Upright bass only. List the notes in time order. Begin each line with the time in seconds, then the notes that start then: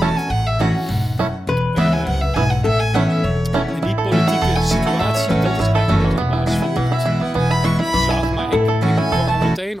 Already playing: E1
0.30 A1
0.89 E1
1.47 E1
1.77 D2
2.06 C#2
2.36 B1
2.65 A1
3.24 E1
3.83 A1
4.42 E1
5.01 A1
5.31 A1
5.59 G#1
5.88 F#1
6.18 E1
6.76 B1
7.36 E1
7.94 B1
8.53 A1
9.12 E1